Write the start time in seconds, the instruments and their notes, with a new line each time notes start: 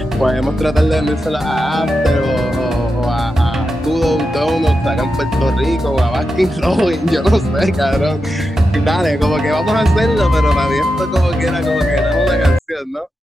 0.11 upright bass G#1, nylon-string guitar G#2 G#3 A#3 D#4, pandeiro, tamborim, shaker, surdo
0.28 pandeiro, shaker
0.43 nylon-string guitar G#3 A#3 D#4, pandeiro
0.58 pandeiro, shaker, surdo
0.77 upright bass D2, pandeiro, tamborim, shaker, surdo
0.93 nylon-string guitar G#3 A#3 D#4, pandeiro, tamborim, shaker
1.07 pandeiro, tamborim
1.22 pandeiro, shaker, surdo
1.41 upright bass D#2, nylon-string guitar D#3 G3 A#3 D#4, flute G5, pandeiro, shaker, surdo
1.57 pandeiro, tamborim, shaker
1.72 nylon-string guitar G3 A#3 D#4, pandeiro, shaker
1.88 flute D5, pandeiro, tamborim, shaker, surdo
2.06 nylon-string guitar A#2, upright bass D#3, flute C5, pandeiro, tamborim, shaker, surdo
2.23 nylon-string guitar G3 A#3 D#4, pandeiro, shaker
2.37 upright bass A#1, pandeiro, shaker
2.53 nylon-string guitar F3 C4 D4, pandeiro, shaker, surdo
2.71 upright bass A#1, nylon-string guitar A#2, pandeiro, tamborim, shaker, surdo
2.89 pandeiro, shaker
3.02 nylon-string guitar F3 C4 D4, pandeiro
3.18 pandeiro, shaker, surdo
3.36 upright bass A#1, nylon-string guitar F3, pandeiro, tamborim, shaker, surdo
3.54 nylon-string guitar F3 C4 D4, pandeiro, tamborim, shaker
3.69 pandeiro, tamborim, shaker
3.84 pandeiro, shaker, surdo
4.01 upright bass F2, nylon-string guitar A#2 F3 C4 D4, flute G#5, pandeiro, shaker, surdo
4.20 pandeiro, tamborim, shaker
4.33 pandeiro
4.48 nylon-string guitar F3 C4 D4, pandeiro, tamborim, shaker, surdo
4.66 upright bass A#2, nylon-string guitar F3, pandeiro, tamborim, shaker, surdo
4.83 nylon-string guitar F3 C4 D4, pandeiro, shaker
4.98 upright bass A#1, flute C6, pandeiro, shaker
5.03 flute A#5
5.14 pandeiro, shaker, surdo
5.32 upright bass C2, nylon-string guitar C3 G3 A#3 D#4, pandeiro, tamborim, shaker, surdo
5.50 pandeiro, shaker
5.63 nylon-string guitar G3 A#3 D#4, pandeiro, surdo
5.79 pandeiro, shaker, surdo
5.96 upright bass D#2, nylon-string guitar G2, pandeiro, tamborim, shaker, surdo
6.14 nylon-string guitar G3 A#3 D#4, pandeiro, tamborim, shaker
6.29 pandeiro, tamborim, shaker
6.44 pandeiro, shaker, surdo
6.62 nylon-string guitar F2 F3 G#3 C4, upright bass F2, pandeiro, shaker, surdo
6.79 pandeiro, tamborim, shaker
6.93 pandeiro
7.08 nylon-string guitar F3 G#3 C4, pandeiro, tamborim, shaker, surdo
7.27 nylon-string guitar C3, upright bass F3, pandeiro, tamborim, shaker, surdo
7.44 nylon-string guitar F3 G#3 C4, pandeiro, shaker
7.58 upright bass F#2, pandeiro
7.74 pandeiro, shaker, surdo
7.92 nylon-string guitar G2 D#3 A#3 D4, upright bass G2, pandeiro, tamborim, shaker, surdo
8.10 pandeiro, shaker
8.22 nylon-string guitar D#3 A#3 D4, pandeiro, surdo
8.40 pandeiro, shaker, surdo
8.56 nylon-string guitar G2, upright bass G2, pandeiro, tamborim, shaker, surdo
8.74 nylon-string guitar D#3 A#3 D4, pandeiro, tamborim, shaker
8.88 pandeiro, tamborim
9.03 pandeiro, shaker, surdo
9.21 upright bass G#2, nylon-string guitar G#2 D#3 G#3 C4, flute A#5, pandeiro, shaker, surdo
9.39 pandeiro, tamborim, shaker
9.53 pandeiro
9.68 nylon-string guitar D#3 G#3 C4, pandeiro, tamborim, shaker, surdo
9.86 nylon-string guitar D#3, upright bass G#3, pandeiro, tamborim, shaker, surdo
10.03 nylon-string guitar D#3 G#3 C4, pandeiro, shaker
10.17 upright bass C2, flute C6, pandeiro
10.32 pandeiro, shaker, surdo
10.51 upright bass F2, nylon-string guitar F2 D#3 G#3 C4, pandeiro, tamborim, shaker, surdo
10.68 pandeiro, shaker
10.82 nylon-string guitar D#3 G#3 C4, pandeiro, shaker
10.98 pandeiro, shaker, surdo
11.16 upright bass F2, nylon-string guitar C3, pandeiro, tamborim, shaker, surdo
11.33 nylon-string guitar D#3 G#3 C4, pandeiro, tamborim, shaker
11.47 pandeiro, tamborim, shaker
11.62 flute D#5, pandeiro, shaker, surdo
11.80 upright bass A#1, nylon-string guitar A#2 F3 A#3 D4, flute D5, pandeiro, shaker, surdo
11.97 flute D#5, pandeiro, tamborim, shaker
12.11 flute D5, pandeiro
12.27 nylon-string guitar F3 A#3 D4, flute C#5, pandeiro, tamborim, shaker, surdo
12.45 nylon-string guitar F2, upright bass A#2, flute C5, pandeiro, tamborim, shaker, surdo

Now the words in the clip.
Podemos tratar de vendérselo a After o, o- o a, a Kudo Donuts acá en Puerto Rico o a Baskin Robbins, yo no sé, cabrón. Dale, como que vamos a hacerlo, pero para mí esto como que era como que no es una canción, ¿no?